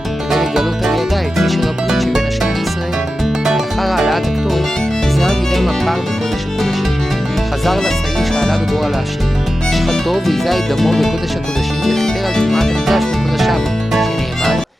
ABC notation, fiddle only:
X:1
M:4/4
L:1/8
Q:"Swing" 1/4=229
K:D
V:1 name="Fiddle"
z8 | z8 | z8 | z8 |
z3 =f ^f e d c | d c A G F A c _B | B A G F G F E _E | E A c e c d f d- |
d z6 z | z f e d c E G B | c B A G A z2 ^g | a3 g f e d c |
(3d e d c B A D F B- | B z c3 =f e d |]